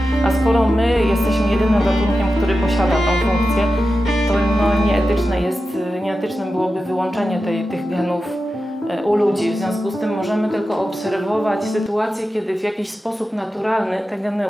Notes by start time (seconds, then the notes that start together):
Already playing: C2 C4
0.12 D4
0.40 C4
0.69 E4
0.96 A#1 A3 A#3
1.24 D4
1.53 A#3
1.80 A#3 D4
2.08 A#3 D4
2.36 E4
2.65 D4
2.93 F4
3.21 A3 A#3
3.49 D4
3.77 A#3
4.05 A#3 D4
4.34 A3 D4
4.62 E4
4.90 D4
5.17 F4
5.45 C4
5.74 E4
6.01 D4
6.29 C4
6.57 E4
6.85 C4
7.13 A3
7.41 A3
7.69 C4
7.98 E4
8.25 D4
8.54 C4
8.82 E4
9.10 C4
9.38 A3
9.66 A3
9.94 D4
10.22 F4
10.50 E4
10.78 D4
11.06 F4
11.34 D4
11.62 A3